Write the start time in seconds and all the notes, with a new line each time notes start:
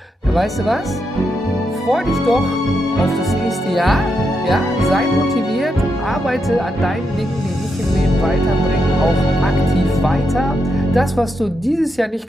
0.24 F#1 F#2 D3 F#3 B3 F#4 B4 D5 F#5, taiko
0.54 F#1 F#2 B3
0.84 F#1 F#2 G#3 B3 D4 G#5
1.14 F#1 F#2 A3 B3 F#4 A5
1.45 F#1 F#2 B3
1.75 B3 B5
2.06 F#1 F#2 C#3 A3 C#4 E4 A4 C#5 C#6
2.36 F#1 F#2 A3 C#4
2.66 F#1 F#2 C#4
2.96 F#1 F#2 F#3 C#4 E4 F#5
3.26 F#1 F#2 A3 C#4
3.86 F#1 F#2 F#3 A3 C#4 F#4 A5, taiko
4.18 F#1 F#2 A3 C#4
4.47 F#1 F#2 B3 C#4 B5
4.78 F#1 F#2 C#4 F#4 C#6
5.11 F#1 F#2 A3 C#4
5.43 F#3 F#5
5.75 F#1 F#2 C#3 F3 G#3 C#4 F4 G#4 C#5 G#5, taiko, cymbal swell
5.93 F#2
6.02 F#2
6.08 F#1 F#2 G#3 C#4
6.17 F#2
6.26 F#2
6.34 F#2
6.42 F#1 F#2 C#4
6.51 F#2
6.60 F#2
6.69 F#2
6.76 F#1 F#2 C#4 F4
6.85 F#2
6.93 F#2
7.02 F#2
7.11 F#1 F#2 G#3 C#4
7.21 F#2
7.29 F#2
7.37 F#2
7.47 F#2
7.55 F#2
7.64 F#2
7.71 F#2
7.82 F#1 F#2 C#3 F#3 A3 C#4 F#4 A4 C#5 F#5, impact
7.90 F#2
7.97 F#2
8.03 F#2
8.10 F#2
8.17 F#2
8.25 F#2
8.32 F#2
8.40 F#2
8.47 F#2
8.54 F#2
8.61 F#2
8.69 F#2
8.76 F#2
8.84 F#2
8.91 F#2
8.98 F#2
9.05 F#2
9.11 F#2
9.18 F#2
9.24 F#2
9.32 F#2
9.39 F#2
9.46 F#2
9.53 F#2
9.60 F#2
9.67 F#2
9.74 F#2
9.81 F#2
9.89 F#2
9.96 F#2
10.03 F#2
10.09 F#2
10.16 F#2
10.23 F#2
10.30 F#2
10.38 F#2
10.45 F#2
10.53 F#2
10.60 F#2
10.67 F#2
10.74 F#2
10.81 F#2
10.88 F#2